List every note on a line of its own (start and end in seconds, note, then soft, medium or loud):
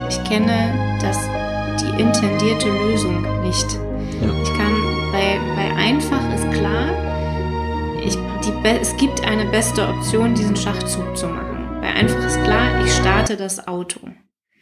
0.00 0.34 B1 soft
0.00 0.41 F#2 soft
0.00 0.34 B2 soft
0.00 0.40 B2 soft
0.00 0.05 B3 soft
0.00 0.41 D#4 soft
0.00 0.69 D#4 soft
0.00 0.42 B4 soft
0.00 0.37 C#5 soft
0.00 0.40 D#5 soft
0.00 1.02 D#5 soft
0.00 0.38 F#5 medium
0.05 0.42 F#3 soft
0.05 0.38 B3 soft
0.37 4.19 G#1 medium
0.37 4.18 G#2 soft
0.37 4.27 G#2 soft
0.37 2.28 G#2 soft
0.37 1.32 C5 medium
0.37 2.28 G#5 medium
0.70 1.22 C4 soft
0.70 1.66 D#4 soft
1.02 1.54 D#4 soft
1.02 2.95 D#5 soft
1.34 3.27 C5 soft
1.34 3.27 D#5 medium
1.34 1.87 D#5 soft
1.67 2.19 D#4 soft
1.67 2.31 D#4 soft
1.98 2.64 D#3 soft
1.98 2.50 C4 soft
2.31 2.82 D#3 soft
2.31 3.60 D#4 soft
2.31 3.28 C6 medium
2.62 3.92 D#3 soft
2.62 3.14 C4 soft
2.93 3.45 D#4 soft
2.93 6.86 D#5 soft
3.25 3.75 C5 medium
3.25 4.27 C5 soft
3.25 3.77 D#5 soft
3.58 4.10 D#4 soft
3.58 7.51 D#4 soft
3.75 4.23 G#4 medium
3.90 4.25 D#3 soft
3.90 4.23 C4 soft
4.22 6.07 D#2 soft
4.22 8.06 D#2 medium
4.22 8.06 D#3 medium
4.22 5.18 A#4 medium
4.22 5.14 C#6 medium
4.26 8.12 D#3 medium
4.54 8.47 C#4 soft
4.54 5.05 D#4 soft
4.84 5.35 F#4 soft
5.16 7.08 F#4 soft
5.16 5.65 B4 medium
5.16 5.67 D#5 soft
5.16 6.12 A#5 medium
5.48 5.99 F#4 soft
5.65 8.02 A#4 medium
5.79 6.43 A#3 soft
5.79 6.31 D#4 soft
6.12 6.63 A#2 soft
6.12 7.06 G#5 medium
6.44 7.73 A#3 soft
6.44 6.95 D#4 soft
6.76 7.27 F#4 soft
7.07 9.38 F#4 soft
7.07 7.60 D#5 soft
7.07 8.05 A#5 medium
7.39 7.92 F#4 soft
7.74 8.11 A#3 soft
7.74 8.07 D#4 soft
8.05 10.00 B1 soft
8.05 11.77 B1 soft
8.05 11.78 B2 soft
8.05 11.97 B2 soft
8.05 8.94 D#5 soft
8.05 9.04 A#5 soft
8.40 12.31 B3 soft
8.40 8.92 D#4 soft
8.73 9.26 F#4 soft
8.73 10.68 C#5 soft
9.04 9.52 B4 soft
9.04 9.59 C#5 soft
9.04 11.03 B5 soft
9.39 11.35 F#4 soft
9.39 9.92 F#4 soft
9.56 10.05 D#5 soft
9.73 10.25 D#4 soft
10.05 10.59 F#2 soft
10.05 13.26 F#3 soft
10.05 10.53 E4 soft
10.40 10.92 D#4 soft
10.54 11.03 D#5 soft
10.69 11.25 F#4 soft
10.69 12.05 C#5 soft
11.02 11.52 C#5 soft
11.02 11.57 C#5 soft
11.36 12.77 F#4 soft
11.36 11.89 F#4 soft
11.52 12.02 E4 soft
11.70 12.02 D#4 soft
12.00 13.26 B1 medium
12.00 13.26 B1 soft
12.00 13.26 B2 medium
12.00 13.26 B2 soft
12.00 13.26 D#3 medium
12.00 13.26 F#3 medium
12.00 13.03 F#4 medium
12.00 13.26 F#4 medium
12.00 13.00 F#4 medium
12.00 12.99 B4 medium
12.00 12.99 F#5 medium
12.29 12.69 D#4 soft
12.53 12.94 D#5 soft
12.78 13.26 F#4 soft
12.78 13.18 F#4 soft
13.01 13.26 C#5 medium
13.01 13.26 E5 medium
13.01 13.26 F#5 soft
13.01 13.26 C#6 medium
13.01 13.26 D#6 soft